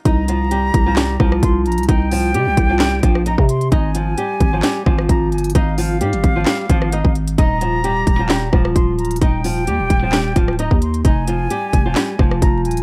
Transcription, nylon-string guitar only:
\new Staff \with { instrumentName = "Nylon-string guitar" } { \time 4/4 \key c \minor \tempo 4 = 131 <ees' ees''>8 <f f'>8 <g g'>8. <f f'>16 <g g'>8 <f f'>4. | <ees' ees''>8 <f f'>8 <g g'>8. <f f'>16 <g g'>8 <f f'>8 <ees' ees''>8 r8 | <ees' ees''>8 <f f'>8 <g g'>8. <f f'>16 <g g'>8 <f f'>4. | <ees' ees''>8 <f f'>8 <g g'>8. <f f'>16 <g g'>8 <f f'>8 <ees' ees''>8 r8 |
<ees' ees''>8 <f f'>8 <g g'>8. <f f'>16 <g g'>8 <f f'>4. | <ees' ees''>8 <f f'>8 <g g'>8. <f f'>16 <g g'>8 <f f'>8 <ees' ees''>8 r8 | <ees' ees''>8 <f f'>8 <g g'>8. <f f'>16 <g g'>8 <f f'>4. | }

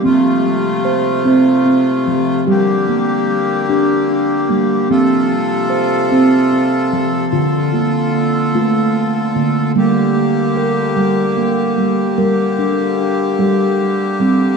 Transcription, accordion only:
<<
  \new Staff \with { instrumentName = "Accordion" } { \time 6/8 \key g \minor \tempo 4. = 49 <a f'>2. | <bes g'>2. | <f' a'>2.~ | <f' a'>2. |
<bes g'>2.~ | <bes g'>2. | }
  \new Staff \with { instrumentName = "Accordion" } { \clef bass \time 6/8 \key g \minor c2. | d2. | c2. | d2. |
d2.~ | d2. | }
>>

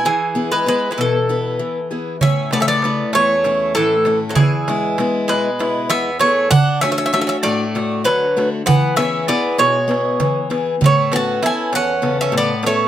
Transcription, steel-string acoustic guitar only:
\new Staff \with { instrumentName = "Steel-string acoustic guitar" } { \time 7/8 \key a \major \tempo 4 = 98 e8 <b e' gis'>8 <b e' b'>8 b,8 <b e' b'>8 e8 <b e' gis'>8 | a,8 <cis a e'>8 <a e'>8 e,8 <a cis' e'>8 a,8 <a cis' e'>8 | e,8 <gis b e'>8 <gis b e'>8 b,8 <gis b e'>8 e,8 <b e' gis'>8 | d8 <a d' fis'>8 <a d' fis'>8 a,8 <a d' fis'>8 d8 <a d' fis'>8 |
e8 <b e' gis'>8 <b e' gis'>8 b,8 <b e' gis'>8 e8 <b e' gis'>8 | a,8 <b cis' a'>8 <b cis' a'>8 e,8 <cis b a'>8 a,8 <b cis' a'>8 | }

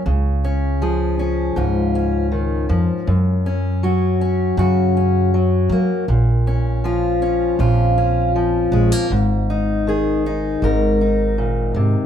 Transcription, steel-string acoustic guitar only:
\new Staff \with { instrumentName = "Steel-string acoustic guitar" } { \time 4/4 \key des \major \tempo 4 = 80 << { r8 des'8 aes'8 des'8 f'8 des'4. | r8 des'8 ges'8 des'8 ges'8 des'4 bes8 | r8 des'8 f'8 des'8 f'8 des'4 aes16 bes16 | r8 ees'8 aes'8 ees'8 bes'8 ees'4. | } \\ { des4 f4 aes,4 ees8 f8 | ges,4 ges4 des4 ges4 | bes,4 f4 f,4 f4 | aes,4 ees4 aes,4 bes,8 c8 | } >> }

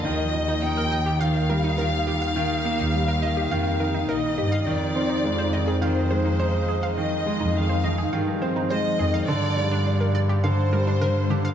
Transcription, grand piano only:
\new Staff \with { instrumentName = "Grand piano" } { \clef bass \time 4/4 \key f \dorian \tempo 4 = 104 ees8 ees8 ees'8 r8 ees8 g8 ees8 ees8 | ees8 bes8 g8 ees8 ees8 ees8 ees'8 r8 | ees8 c'8 aes8 ees8 ees8 aes8 ees'8 r8 | ees8 aes8 ees8 ees8 ees8 c'8 aes8 ees8 |
d8 g8 d'8 r8 d8 g8 d8 d8 | }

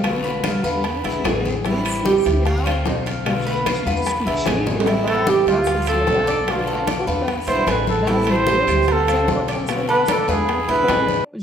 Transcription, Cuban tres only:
\new Staff \with { instrumentName = "Cuban tres" } { \time 4/4 \key e \phrygian \tempo 4 = 149 f''8 b'8 f''8 b'4 e'8 gis'4 | e'4 g'4 f''8 c''4 f''8~ | f''8 b'8 f''8 b'4 e'8 gis'4 | \key a \minor e'4 g'4 f''8 c''4 d''8~ |
d''8 a'8 d''8 b'4 e'8 gis'4 | e'4 g'4 f''8 c''4 d''8~ | d''8 a'8 d''8 b'4 e'8 gis'4 | }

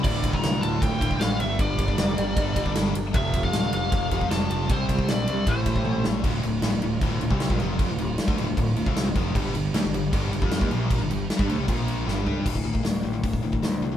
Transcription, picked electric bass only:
\new Staff \with { instrumentName = "Picked electric bass" } { \clef bass \time 4/4 \key d \minor \tempo 4 = 155 d,,8 d,,8 c,8 d,,8 d,,8 d,,8 a,,8 g,,8 | g,,8 g,,8 f,,8 g,,8 g,,8 g,,8 g,,8 g,,8 | f,,8 f,,8 d,,8 f,,8 f,,8 f,,8 f,,8 f,,8 | c,8 c,8 bes,,8 c,8 a,,8 a,,8 a,,8 a,,8 |
d,,8 d,,8 a,,16 d,,16 d,,8 d,,8 d,,16 c,8 bes,,16 f,,8~ | f,,16 d,,16 d,,8 r16 d,16 d,,16 d,,16 d,,8 d,,16 c,8 d,,16 f,,8 | g,,8 g,,8 d,16 g,,16 g,,8 g,,8 g,,16 f,8 ees,16 bes,,8~ | bes,,16 g,,16 g,,8 r16 g,16 d,16 c,16 bes,,4 g,,8 g,8 |
d,,8 d,,8 d,,8 a,,8 d,,8 d,,8 d,8 c,8 | }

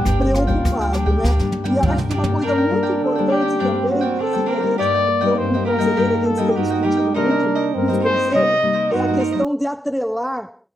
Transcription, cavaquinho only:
\new Staff \with { instrumentName = "Cavaquinho" } { \time 4/4 \key g \minor \tempo 4 = 102 <d' bes' d'' g''>16 <bes' d'' g''>16 r16 <bes' d'' g''>8 <bes' d'' g''>16 <d' bes' d'' g''>16 <bes' d'' g''>16 <d' bes' d'' g''>8 r16 <bes' d'' g''>16 <d' bes' d'' g''>16 <bes' d'' g''>16 <d' bes' d'' g''>16 <bes' d'' g''>16 | <d' bes' d'' g''>16 <bes' d'' g''>16 r16 <bes' d'' g''>8 <bes' d'' g''>16 <d' bes' d'' g''>16 <bes' d'' g''>16 <d' bes' d'' g''>8 r16 <bes' d'' g''>16 <d' bes' d'' g''>16 <bes' d'' g''>16 <d' bes' d'' g''>16 <bes' d'' g''>16 | <g' bes' ees'' g''>16 <bes' ees'' g''>16 r16 <bes' ees'' g''>8 <bes' ees'' g''>16 <g' bes' ees'' g''>16 <bes' ees'' g''>16 <g' bes' ees'' g''>8 r16 <bes' ees'' g''>16 <g' bes' ees'' g''>16 <bes' ees'' g''>16 <g' bes' ees'' g''>16 <bes' ees'' g''>16 | <ees' bes' c'' ees''>16 <bes' c'' ees''>16 r16 <bes' c'' ees''>8 <bes' c'' ees''>16 <ees' bes' c'' ees''>16 <bes' c'' ees''>16 <ees' bes' c'' ees''>8 r16 <bes' c'' ees''>16 <ees' bes' c'' ees''>16 <bes' c'' ees''>16 <ees' bes' c'' ees''>16 <bes' c'' ees''>16 | }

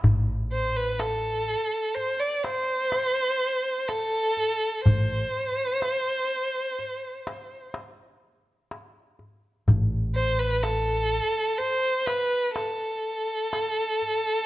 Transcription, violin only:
\new Staff \with { instrumentName = "Violin" } { \time 10/8 \tempo 4 = 62 r8 c''16 b'16 a'4 c''16 d''16 c''4. a'4 | c''2. r2 | r8 c''16 b'16 a'4 c''8 b'8 a'2 | }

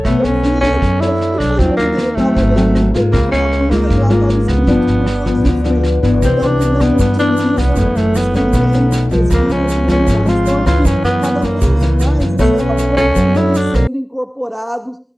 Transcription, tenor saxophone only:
\new Staff \with { instrumentName = "Tenor saxophone" } { \time 4/4 \key b \dorian \tempo 4 = 156 a8 cis'4 cis'4 e'4 d'8 | c'8 ais4 a2 r8 | ais8 cis'4 ais4 ais4 b8~ | b2. r4 |
c'8 d'4 b8 b8 d'4 b8~ | b8 a8 b8 b2 r8 | bes8 cis'4 cis'4 eis'4 eis'8 | cis'8 b4 ais4. r4 |
a8 cis'4 cis'4 e'8 d'8 bes8 | }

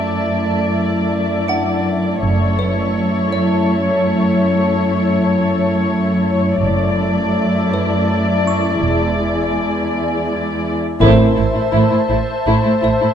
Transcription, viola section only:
\new Staff \with { instrumentName = "Viola section" } { \time 3/4 \key fis \minor \tempo 4 = 82 << { e'2. | e'2.~ | e'2. | e'2.~ |
e'2~ e'8 r8 | \key a \phrygian r2. | } \\ { a2. | a2.~ | a2. | a2. |
gis2~ gis8. r16 | a16 a16 a16 a16 a16 a16 a16 r16 a16 a16 a16 a16 | } >> }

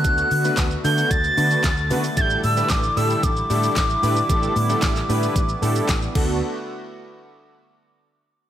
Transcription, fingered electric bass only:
\new Staff \with { instrumentName = "Fingered electric bass" } { \clef bass \time 4/4 \key d \major \tempo 4 = 113 d,8 d8 d,8 d8 d,8 d8 d,8 d8 | a,,8 a,8 a,,8 a,8 a,,8 a,8 a,,8 a,8 | a,,8 a,8 a,,8 a,8 a,,8 a,8 a,,8 d,8 | r1 | }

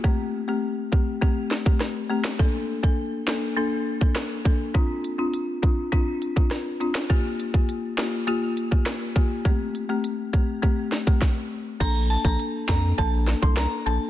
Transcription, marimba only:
\new Staff \with { instrumentName = "Marimba" } { \time 4/4 \key bes \lydian \tempo 4 = 102 <a c' g'>16 r8 <a c' g'>16 r8 <a c' g'>16 r16 <a c' g'>16 r8 <a c' g'>8. <a c' g'>8 | <bes d' a'>16 r8 <bes d' a'>16 r8 <bes d' a'>16 r16 <bes d' a'>16 r8 <bes d' a'>8. <bes d' a'>8 | <c' d' f'>16 r8 <c' d' f'>16 r8 <c' d' f'>16 r16 <c' d' f'>16 r8 <c' d' f'>8. <c' d' f'>8 | <bes f' g'>16 r8 <bes f' g'>16 r8 <bes f' g'>16 r16 <bes f' g'>16 r8 <bes f' g'>8. <bes f' g'>8 |
<a c' g'>16 r8 <a c' g'>16 r8 <a c' g'>16 r16 <a c' g'>16 r8 <a c' g'>16 r4 | <bes d' a'>16 r8 <bes d' a'>16 r8 <bes d' a'>16 r16 <bes d' a'>16 r8 <bes d' a'>8. <bes d' a'>8 | }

